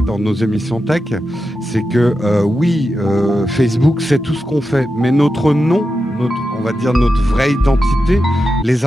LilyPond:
<<
  \new Staff \with { instrumentName = "Synth bell" } { \time 4/4 \key f \major \tempo 4 = 139 d'''2 c'''4 bes''8 a''8 | a''2 r4 g''8 f''8 | c'''2 bes''4 a''8 g''8 | bes''2~ bes''8 c'''8 r4 |
d'''2 c'''4 bes''8 a''8 | }
  \new Staff \with { instrumentName = "Ambient pad" } { \clef bass \time 4/4 \key f \major << { <c e'>1~ | <c e'>1~ | <c e'>1~ | <c e'>1 |
<c e'>1 | } \\ { <f a>1~ | <f a>1 | <g bes>1~ | <g bes>1 |
<f a>1 | } >> }
  \new Staff \with { instrumentName = "808-style bass" } { \clef bass \time 4/4 \key f \major r1 | r1 | r1 | r1 |
f,,4 r8 f,,4~ f,,16 f,8~ f,32 f,,8~ f,,32 | }
>>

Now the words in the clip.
dans nos émissions tech, c'est que euh, oui, euh, Facebook c'est tout ce qu'on fait, mais notre nom, notre, on va dire notre vraie identité, les